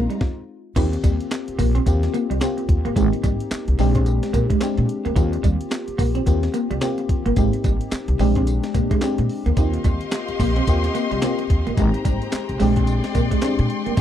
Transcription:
Already playing: G#3 C4 D#4 F4 G#4 A#4 F5 A#5
0.10 G3, closed hi-hat
0.21 kick, snare
0.76 D#2 A#3 C4 D#4 F4 G4, kick, closed hi-hat, crash, tambourine
0.93 muted clean electric guitar stroke, closed hi-hat
1.04 D#2 G3, kick, closed hi-hat, tambourine
1.21 closed hi-hat
1.31 muted clean electric guitar stroke, snare, clap, closed hi-hat, tambourine
1.48 muted upright bass stroke, closed hi-hat
1.59 A#1 A#3, kick, open hi-hat, tambourine
1.75 C4, closed hi-hat
1.86 D#2 A#3 C4 F4 G4, muted clean electric guitar stroke, kick, closed hi-hat, tambourine
2.03 snare, closed hi-hat
2.14 A#3, closed hi-hat, tambourine
2.30 C2 G3, closed hi-hat
2.41 A#3 C4 F4 G4, snare, clap, closed hi-hat, tambourine
2.57 muted clean electric guitar stroke, closed hi-hat
2.69 D#2, kick, closed hi-hat
2.85 G1 A#3, closed hi-hat
2.96 G#1 G#3 A#3 C4 D#4 G4, kick, closed hi-hat, tambourine
3.13 muted clean electric guitar stroke, closed hi-hat
3.23 G#1 G3, kick, closed hi-hat, tambourine
3.40 closed hi-hat
3.51 muted clean electric guitar stroke, muted upright bass stroke, snare, clap, closed hi-hat, tambourine
3.68 C2, closed hi-hat
3.79 A#1 G#3 C4 D4 G4, open hi-hat, tambourine
3.95 C4, kick, closed hi-hat
4.06 muted clean electric guitar stroke, closed hi-hat, tambourine
4.23 snare, closed hi-hat
4.33 A#2 A#3, kick, closed hi-hat, tambourine
4.50 G#3, kick, closed hi-hat
4.61 G#3 C4 D4 G4, snare, clap, closed hi-hat, tambourine
4.77 A#2, muted clean electric guitar stroke, closed hi-hat
4.89 closed hi-hat
5.05 D2 A#3, closed hi-hat
5.16 D#2 A#3 C4 D#4 F4 G4, kick, closed hi-hat, tambourine
5.33 muted clean electric guitar stroke, closed hi-hat
5.43 D#2 G3, kick, closed hi-hat, tambourine
5.61 closed hi-hat
5.71 muted clean electric guitar stroke, snare, clap, closed hi-hat, tambourine
5.88 muted upright bass stroke, closed hi-hat
5.98 A#1 A#3, kick, open hi-hat, tambourine
6.15 C4, closed hi-hat
6.26 D#2 A#3 C4 F4 G4, muted clean electric guitar stroke, kick, closed hi-hat, tambourine
6.43 snare, closed hi-hat
6.54 A#3, closed hi-hat, tambourine
6.71 C2 G3, closed hi-hat
6.81 A#3 C4 F4 G4, snare, clap, closed hi-hat, tambourine
6.98 muted clean electric guitar stroke, closed hi-hat
7.09 D#2, kick, closed hi-hat
7.25 G1 A#3, closed hi-hat
7.36 G#1 G#3 A#3 C4 D#4 G4, kick, closed hi-hat, tambourine
7.53 muted clean electric guitar stroke, closed hi-hat
7.64 G#1 G3, kick, closed hi-hat, tambourine
7.81 closed hi-hat
7.92 muted upright bass stroke, muted clean electric guitar stroke, snare, clap, closed hi-hat, tambourine
8.08 C2, closed hi-hat
8.19 A#1 G#3 C4 D4 G4, open hi-hat, tambourine
8.35 C4, kick, closed hi-hat
8.47 muted clean electric guitar stroke, closed hi-hat, tambourine
8.64 snare, closed hi-hat
8.74 A#2 A#3, kick, closed hi-hat, tambourine
8.91 G#3, kick, closed hi-hat
9.02 G#3 C4 D4 G4, snare, clap, closed hi-hat, tambourine
9.18 A#2, muted clean electric guitar stroke, closed hi-hat
9.29 open hi-hat
9.46 D2 A#3, closed hi-hat
9.57 D#2 A#3 C4 D#4 F4 G4 D#5 F5 C6, kick, closed hi-hat, tambourine
9.74 muted clean electric guitar stroke, closed hi-hat
9.84 D#2 G3, kick, closed hi-hat, tambourine
10.01 closed hi-hat
10.12 muted clean electric guitar stroke, snare, clap, closed hi-hat, tambourine
10.28 muted upright bass stroke, closed hi-hat
10.40 A#1 A#3, kick, open hi-hat, tambourine
10.56 C4, closed hi-hat
10.67 D#2 A#3 C4 F4 G4, muted clean electric guitar stroke, kick, closed hi-hat, tambourine
10.84 snare, closed hi-hat
10.95 A#3, closed hi-hat, tambourine
11.11 C2 G3, closed hi-hat
11.22 A#3 C4 F4 G4, snare, clap, closed hi-hat, tambourine
11.39 muted clean electric guitar stroke, closed hi-hat
11.50 D#2, kick, closed hi-hat
11.67 G1 A#3, closed hi-hat
11.77 G#1 G#3 A#3 C4 D#4 G4 C5 G5 A#5, kick, closed hi-hat, tambourine
11.94 muted clean electric guitar stroke, closed hi-hat
12.05 G#1 G3, kick, closed hi-hat, tambourine
12.22 closed hi-hat
12.32 muted clean electric guitar stroke, muted upright bass stroke, snare, clap, closed hi-hat, tambourine
12.49 C2, closed hi-hat
12.60 A#1 G#3 C4 D4 G4 D5 C6, open hi-hat, tambourine
12.76 C4, kick, closed hi-hat
12.87 muted clean electric guitar stroke, closed hi-hat, tambourine
13.04 snare, closed hi-hat
13.15 A#2 A#3, kick, closed hi-hat, tambourine
13.31 G#3, kick, closed hi-hat
13.42 G#3 C4 D4 G4, snare, clap, closed hi-hat, tambourine
13.59 A#2, muted clean electric guitar stroke, closed hi-hat
13.70 closed hi-hat
13.86 D2 A#3, closed hi-hat
13.97 D#2 D#4, kick, closed hi-hat, tambourine

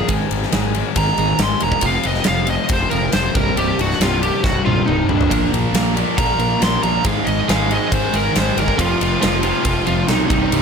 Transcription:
0.08 G#1 G#2 D#3 G#3, kick, ride
0.30 G#1 G#2 D#3, ride
0.43 snare
0.52 G#1 G#2 D#3 G#3, snare, ride
0.74 G#2 D#3 G#3, ride
0.96 G#1 G#2 D#3 G#3 A#5, kick, ride
1.18 G#1 G#2 D#3 G#3, ride
1.39 G#1 G#2 D#3, snare, ride
1.43 G#3 C6
1.60 E1 G#2 D#3 G#3 A#5, ride
1.72 kick
1.81 F1 F2 C3 F3, kick, ride
1.86 F5
2.03 F1 F2 C3 D#5, ride
2.14 snare
2.24 F2 C3 F3 F5, snare, ride
2.28 F1
2.47 F2 C3 F3 D#5, ride
2.69 F1 F2 C3 F3, kick, ride
2.73 C5
2.90 F1 F2 C3 F3 A#4, ride
3.12 F1 F2 C3 F3 C5, snare, ride
3.35 C1 C2 G2 C3 A#4, kick, ride
3.56 C1 C2 G2 C3 G4, ride
3.78 C1 C2 G2 F#4, ride
3.91 snare
4.00 C1 C2 G2 C3 F4, snare, ride
4.23 C2 G2 C3 G4, ride
4.44 C1 C2 G2 C3 F#4, kick, snare
4.65 C1 C2 G2 C3 F4, high tom
4.76 high tom
4.87 C1 C2 G2 C3 D#4, mid tom
5.09 C1 C2 G2 C3 D4, floor tom
5.21 floor tom
5.30 A#1 A#2 F3 A#3, kick, ride
5.52 A#1 A#2 F3, ride
5.73 A#1 A#2 F3 A#3, snare, ride
5.96 A#2 F3 A#3, ride
6.18 A#1 A#2 F3 A#3 A#5, kick, ride
6.38 A#1 A#2 F3 A#3, ride
6.61 A#1 A#2 F3 A#3 C6, snare, ride
6.83 A#1 A#2 F3 A#3 A#5, ride
7.04 G#1 G#2 D#3 G#3 F5, kick, ride
7.25 G#1 G#2 D#3 D#5, ride
7.48 G#1 G#2 D#3 G#3 F5, snare, ride
7.69 G#2 D#3 G#3 D#5, ride
7.91 G#1 G#2 D#3 G#3 C5, kick, ride
8.13 G#1 G#2 D#3 G#3 A#4, ride
8.34 G#1 G#2 D#3 G#3 C5, snare, ride
8.56 G1 G#2 D#3 G#3 A#4, ride
8.68 kick
8.77 F1 F2 C3 F3 F4, kick, ride
9.00 F1 F2 C3 F4, ride
9.21 F1 F2 C3 F3 F4, snare, ride
9.43 F2 C3 F3 F4, ride
9.64 F1 F2 C3 F3 F4, kick, ride
9.86 F1 F2 C3 F3 F4, ride
10.08 B1 F2 C3 F3 D#4, snare, ride
10.28 C1 C2 G2 C3 D#4, kick, ride
10.50 C1 C2 G2 C3, ride

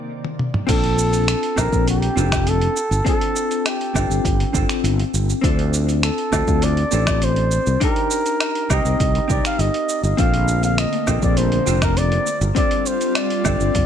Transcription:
Already playing: C3 D#3 A#3 D5
0.24 high tom
0.39 mid tom
0.54 mid tom
0.67 A#1 C4 D4 F4 A4, kick, closed hi-hat, crash, shaker
0.84 closed hi-hat
0.99 shaker
1.13 closed hi-hat, shaker
1.28 finger snap, closed hi-hat, shaker
1.43 closed hi-hat
1.56 A#1 C4 D4 F4 A4 A#4, kick, low woodblock, shaker
1.73 A#1, kick, shaker
1.88 G4, closed hi-hat, shaker
2.02 closed hi-hat
2.16 F1 C4 D4 F4 A4, shaker
2.32 finger snap, kick, closed hi-hat, low woodblock, shaker
2.47 A4, closed hi-hat, shaker
2.61 closed hi-hat
2.77 shaker
2.91 G1, shaker
3.05 C4 D4 F4 A4, kick, closed hi-hat, shaker
3.21 closed hi-hat
3.36 shaker
3.51 closed hi-hat, shaker
3.66 G4, finger snap, closed hi-hat, low woodblock, shaker
3.81 closed hi-hat
3.94 G1 C4 D4 F4 A4, kick, low woodblock, shaker
4.10 G1, shaker
4.25 G1, kick, closed hi-hat, shaker
4.40 closed hi-hat
4.53 G1 C4 D4 F4 A4, kick, shaker
4.69 finger snap, closed hi-hat, shaker
4.84 G1, closed hi-hat, shaker
4.99 closed hi-hat
5.14 G1, shaker
5.30 shaker
5.41 D2 C4 D4 F4 A4, kick, closed hi-hat, shaker
5.59 closed hi-hat
5.74 shaker
5.89 closed hi-hat, shaker
6.03 A4, finger snap, closed hi-hat, shaker
6.18 closed hi-hat
6.32 D2 C4 D4 F4 A4, kick, low woodblock, shaker
6.48 D2, kick, shaker
6.62 D5, closed hi-hat, shaker
6.77 closed hi-hat
6.91 A1 C4 D4 F4 A4, shaker
7.07 finger snap, kick, closed hi-hat, low woodblock, shaker
7.22 C5, closed hi-hat, shaker
7.36 closed hi-hat
7.51 shaker
7.66 C2, shaker
7.80 D4 D#4 G4 A#4, kick, closed hi-hat, shaker
7.96 closed hi-hat
8.11 shaker
8.26 closed hi-hat, shaker
8.40 finger snap, closed hi-hat, low woodblock, shaker
8.55 closed hi-hat
8.70 C2 C4 D#4 G4 A#4 D#5, kick, low woodblock, shaker
8.85 C2, shaker
9.00 C2, kick, closed hi-hat, shaker
9.15 closed hi-hat
9.28 C2 C4 D#4 G4 A#4 D5, kick, shaker
9.45 F5, finger snap, closed hi-hat, shaker
9.59 G1 D#5, closed hi-hat, shaker
9.74 closed hi-hat
9.89 shaker
10.03 G1 D#5, shaker
10.17 A#1 D3 A3 A#3 C4 D4 F4 A4 F5, kick, closed hi-hat, shaker
10.34 closed hi-hat
10.48 shaker
10.63 F5, closed hi-hat, shaker
10.78 D#5, finger snap, closed hi-hat, shaker
10.93 closed hi-hat
11.07 A#1 C4 D4 F4 A4, kick, low woodblock, shaker
11.22 A#1 D5, kick, shaker
11.37 C5, closed hi-hat, shaker
11.52 closed hi-hat
11.66 F1 C4 D4 F4 A4, shaker
11.82 A#4, finger snap, kick, closed hi-hat, low woodblock, shaker
11.97 D5, closed hi-hat, shaker
12.12 closed hi-hat
12.26 G3 C4 F4, shaker
12.41 G1, shaker
12.55 C4 D4 F4 A4 D5, kick, closed hi-hat, shaker
12.71 closed hi-hat
12.86 C5, shaker
13.01 closed hi-hat, shaker
13.15 D5, finger snap, closed hi-hat, low woodblock, shaker
13.30 closed hi-hat
13.44 G1 C4 D4 F4 A4, kick, low woodblock, shaker
13.60 G1, shaker
13.75 G1, kick, closed hi-hat, shaker

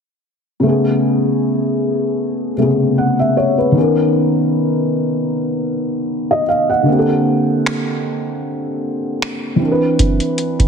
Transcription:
0.60 C#3 A3
0.66 B3 G#4
2.57 C3 A3 B3
2.61 C#3 G#4
2.98 F#5
3.19 E5
3.37 C#5
3.58 B4
3.72 D#3 B3
3.78 C#4 A#4
6.31 D#5
6.49 F5
6.69 F#5
6.83 D3 A#3
6.89 C4 G4
6.99 A4
7.66 finger snap
9.22 finger snap
9.56 E3 C4
9.62 D4 A#4
9.72 B4
9.99 kick, closed hi-hat
10.20 closed hi-hat
10.38 closed hi-hat
10.59 kick, closed hi-hat

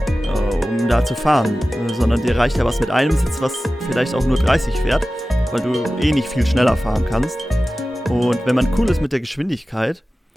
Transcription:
Already playing: A#5
0.02 C#5
0.07 D#1 D#4 B4, kick, closed hi-hat, shaker
0.24 claves
0.35 F#4, shaker
0.51 D#1, closed hi-hat, shaker
0.62 G#4 C#5, cross-stick, closed hi-hat, shaker
0.79 closed hi-hat, shaker
0.90 A#1 B4 D#5, shaker
1.07 closed hi-hat, claves, shaker
1.17 D#4, closed hi-hat, shaker
1.34 G#4, shaker
1.44 F#3 B3 D#4 F#4 G#4, cross-stick, shaker
1.61 C#2, kick, closed hi-hat, shaker
1.72 G#4 B4, closed hi-hat, shaker
1.89 closed hi-hat, claves
1.99 C#2 F#3 B3 D#4 G#4 B4, shaker
2.17 closed hi-hat, shaker
2.27 D#1 B4 C#5, kick, closed hi-hat, shaker
2.38 A#4
2.55 F4, kick, shaker
2.71 D#1, closed hi-hat, claves, shaker
2.82 G#4, cross-stick, closed hi-hat, shaker
2.99 closed hi-hat, shaker
3.09 A#1 G#4 C#5, shaker
3.17 A#4
3.26 G#4, kick, closed hi-hat, shaker
3.37 C#4, closed hi-hat, shaker
3.54 claves, shaker
3.64 F4, kick, cross-stick, shaker
3.80 F3 G#3 C#4 G#4, closed hi-hat, shaker
3.84 G#4
3.92 G#4 C#5, closed hi-hat, shaker
4.09 closed hi-hat
4.19 D#1 G#4, shaker
4.36 D#2, closed hi-hat, claves, shaker
4.47 D#1 C#4 A#4, kick, closed hi-hat, shaker
4.64 tabla tin
4.75 F#4, shaker
4.91 D#1, closed hi-hat, tabla tin, claves, shaker
5.02 A#4 C#5, cross-stick, closed hi-hat, shaker
5.19 closed hi-hat, shaker
5.30 A#1 C#5 D#5, tabla ge, shaker
5.47 closed hi-hat, tabla na, shaker
5.58 C#4, closed hi-hat, shaker
5.74 A#4, claves, shaker
5.84 F#3 A#3 C#4 F#4 A#4, cross-stick, tabla na, shaker
6.02 C#2, kick, closed hi-hat, shaker
6.12 A#4 C#5, closed hi-hat, shaker
6.30 closed hi-hat
6.39 C#2 F#3 A#3 C#4 A#4 C#5, shaker
6.56 closed hi-hat, tabla na, tabla ge, claves, shaker
6.67 D#1 A#4 C#5, kick, closed hi-hat, shaker
6.84 tabla tin
6.95 F#4, kick, shaker
7.12 D#1, closed hi-hat, tabla tin, shaker
7.23 A#4 C#5, cross-stick, closed hi-hat, shaker
7.40 closed hi-hat, claves, shaker
7.50 A#1 C#5 D#5, tabla ge, shaker
7.67 closed hi-hat, tabla na, shaker
7.78 C#4, closed hi-hat, shaker
7.94 tabla tin, shaker
8.05 F#3 A#3 C#4 A#4, kick, cross-stick, tabla na, tabla ge, shaker
8.22 closed hi-hat, tabla na, claves, shaker
8.32 A#4 C#5, closed hi-hat, shaker
8.49 closed hi-hat
8.60 D#1 F#3 A#3 C#4 A#4, shaker
8.77 closed hi-hat, shaker
8.88 D#1 D#4 B4, kick, closed hi-hat, shaker

